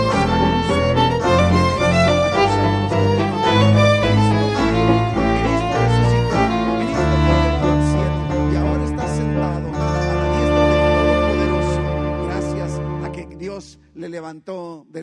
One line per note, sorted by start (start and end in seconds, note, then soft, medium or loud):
0.00 0.15 C5 loud
0.00 0.12 C6 loud
0.08 1.18 A3 medium
0.08 1.19 C#4 medium
0.08 1.20 G4 medium
0.13 0.62 E1 medium
0.13 0.62 E2 medium
0.13 0.59 E2 medium
0.13 0.21 G3 medium
0.13 0.21 C#4 medium
0.13 0.27 G4 loud
0.13 0.27 G5 loud
0.26 0.71 A4 medium
0.26 0.68 A5 loud
0.41 0.49 G3 medium
0.41 0.49 C#4 medium
0.68 1.18 E1 medium
0.68 1.17 E2 medium
0.68 1.15 E2 medium
0.68 0.76 G3 medium
0.68 0.76 C#4 medium
0.68 0.96 C#5 loud
0.68 0.76 C#6 loud
0.96 1.04 G3 medium
0.96 1.04 C#4 medium
0.96 1.09 A4 medium
0.96 1.10 A5 loud
1.10 1.16 A#4 medium
1.10 1.16 A#5 loud
1.20 1.32 F3 medium
1.20 2.30 A3 medium
1.20 2.31 D4 medium
1.20 2.31 F4 medium
1.24 1.73 F1 medium
1.24 1.73 F2 medium
1.24 1.70 F2 medium
1.24 1.32 D4 medium
1.24 1.40 C5 loud
1.24 1.38 C6 loud
1.38 1.52 D5 loud
1.38 1.52 D6 loud
1.51 1.59 F3 medium
1.51 1.60 D4 medium
1.51 1.79 C5 medium
1.51 1.79 C6 loud
1.79 2.29 F1 medium
1.79 2.29 F2 medium
1.79 2.26 F2 medium
1.79 1.87 F3 medium
1.79 1.88 D4 medium
1.79 1.93 D5 loud
1.79 1.93 D6 loud
1.93 2.10 E5 loud
1.93 2.08 E6 loud
2.07 2.15 F3 medium
2.07 2.15 D4 medium
2.07 2.35 D5 loud
2.07 2.35 D6 loud
2.31 2.84 G2 medium
2.31 2.43 E3 medium
2.31 3.42 A#3 medium
2.31 3.42 E4 medium
2.31 2.48 G4 loud
2.31 2.49 G5 loud
2.35 2.85 G1 medium
2.35 2.82 G2 medium
2.35 2.44 E4 medium
2.49 2.90 A4 medium
2.49 2.91 A5 loud
2.63 2.71 E3 medium
2.63 2.71 E4 medium
2.90 3.40 G1 medium
2.90 3.40 G2 medium
2.90 3.38 G2 medium
2.90 2.99 E3 medium
2.90 2.99 E4 medium
2.90 3.20 A#4 medium
2.90 3.18 A#5 loud
3.18 3.26 E3 medium
3.18 3.27 E4 medium
3.18 3.32 G4 medium
3.18 3.33 G5 loud
3.33 3.48 A4 loud
3.33 3.47 A5 loud
3.43 3.96 G#2 medium
3.43 3.55 E3 medium
3.43 4.54 B3 medium
3.43 4.54 E4 medium
3.43 3.62 B4 loud
3.43 3.60 B5 loud
3.47 3.96 G#1 loud
3.47 3.94 G#2 medium
3.47 3.55 E4 medium
3.61 3.74 C#5 loud
3.61 3.75 C#6 loud
3.74 3.83 E3 medium
3.74 3.84 E4 medium
3.74 4.04 D5 loud
3.74 4.02 D6 loud
4.02 4.52 G#1 medium
4.02 4.52 G#2 medium
4.02 4.50 G#2 medium
4.02 4.11 E3 medium
4.02 4.11 E4 medium
4.02 4.16 B4 medium
4.02 4.16 B5 loud
4.17 4.32 A4 medium
4.17 4.31 A5 loud
4.31 4.39 E3 medium
4.31 4.39 E4 medium
4.31 4.60 G#4 medium
4.31 4.58 G#5 loud
4.55 5.09 A2 medium
4.55 4.66 E3 medium
4.55 5.69 A3 medium
4.55 5.69 C#4 medium
4.55 5.70 E4 medium
4.59 5.09 A1 medium
4.59 5.06 A2 medium
4.59 4.67 C#4 medium
4.59 4.73 E4 loud
4.59 4.73 E5 loud
4.72 5.14 F4 medium
4.72 5.15 F5 loud
4.87 4.95 E3 medium
4.87 4.96 C#4 medium
5.15 5.67 A1 medium
5.15 5.67 A2 medium
5.15 5.65 A2 medium
5.15 5.24 E3 medium
5.15 5.24 C#4 medium
5.15 5.47 G4 medium
5.15 5.44 G5 loud
5.44 5.52 E3 medium
5.44 5.53 C#4 medium
5.44 5.61 E4 medium
5.44 5.59 E5 loud
5.60 5.77 F4 medium
5.60 5.75 F5 loud
5.72 6.27 A#1 medium
5.72 6.27 A#2 medium
5.72 6.24 A#2 medium
5.72 5.82 D3 medium
5.72 6.31 D4 medium
5.72 5.82 D4 medium
5.72 5.89 G4 loud
5.72 5.80 G5 loud
5.89 6.06 A4 medium
5.89 6.04 A5 loud
6.04 6.12 D3 medium
6.04 6.12 D4 medium
6.04 6.34 A#4 medium
6.04 6.34 A#5 loud
6.30 6.91 A3 medium
6.30 6.94 C#4 medium
6.30 6.94 E4 medium
6.34 6.89 A1 medium
6.34 6.87 A2 medium
6.34 6.90 A2 medium
6.34 6.42 E3 medium
6.34 6.42 C#4 medium
6.34 6.49 G4 medium
6.34 6.50 G5 loud
6.50 6.83 F4 medium
6.50 6.81 F5 medium
6.65 6.73 E3 medium
6.65 6.74 C#4 medium
6.81 6.96 E4 medium
6.81 6.96 E5 medium
6.93 9.66 A3 medium
6.93 9.67 D4 medium
6.93 7.05 D4 medium
6.93 9.68 F4 medium
6.97 7.54 D2 medium
6.97 7.55 D3 medium
6.97 7.52 D3 medium
6.97 7.05 F3 medium
6.97 7.61 E4 loud
6.97 7.61 E5 loud
7.29 7.38 F3 medium
7.29 7.37 D4 medium
7.62 8.22 D2 medium
7.62 8.22 D3 medium
7.62 8.19 D3 medium
7.62 7.70 F3 medium
7.62 8.97 D4 medium
7.62 7.71 D4 medium
7.62 9.00 D5 medium
7.95 8.04 F3 medium
7.95 8.03 D4 medium
8.29 8.91 D2 medium
8.29 8.91 D3 medium
8.29 8.89 D3 medium
8.29 8.38 F3 medium
8.29 8.37 D4 medium
8.64 8.73 F3 medium
8.64 8.72 D4 medium
9.00 9.64 D2 medium
9.00 9.64 D3 medium
9.00 9.62 D3 medium
9.00 9.08 F3 medium
9.00 9.08 D4 medium
9.36 9.44 F3 medium
9.36 9.44 D4 medium
9.72 13.01 D2 medium
9.72 13.01 D3 medium
9.72 13.02 F3 medium
9.72 13.00 D4 medium
9.72 13.01 D5 medium
9.80 13.08 A3 medium
9.87 13.15 D4 medium
9.94 13.22 F4 medium
10.01 13.29 D5 medium